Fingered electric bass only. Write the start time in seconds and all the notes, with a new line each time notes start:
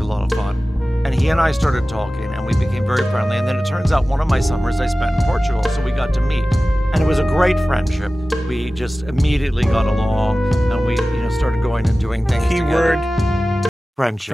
Already playing: A#1
0.75 A#1
1.19 A#1
1.63 C2
2.52 G2
3.86 G1
4.30 F1
5.19 G#1
6.09 G#1
6.53 G1
6.96 F1
7.86 C2
9.19 F1
9.63 G1
10.52 A#1
11.40 A#1
11.85 A#1
12.29 C2
13.19 G2